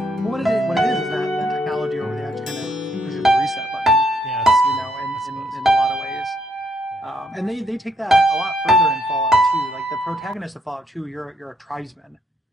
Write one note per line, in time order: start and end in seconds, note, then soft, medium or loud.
0.00 0.44 G2 soft
0.00 0.45 E3 soft
0.00 0.16 G3 soft
0.00 0.45 C4 soft
0.00 0.78 E4 soft
0.00 0.14 G5 soft
0.18 1.40 G3 soft
0.45 0.75 C3 soft
0.45 0.76 C4 soft
0.45 0.79 E5 medium
0.77 2.61 D3 soft
0.77 1.09 F#4 soft
0.77 2.58 F#5 medium
1.10 1.71 F#4 soft
1.41 3.21 A3 soft
1.72 3.21 F#4 soft
2.01 3.24 A2 soft
2.33 2.46 B3 soft
2.46 3.23 D4 soft
2.62 2.92 E3 soft
2.93 3.24 F#3 soft
3.25 3.88 G5 medium
3.86 4.49 A5 medium
4.46 5.64 B5 medium
5.66 7.46 G5 medium
8.11 8.68 G5 medium
8.69 9.33 A5 medium
9.32 10.33 B5 medium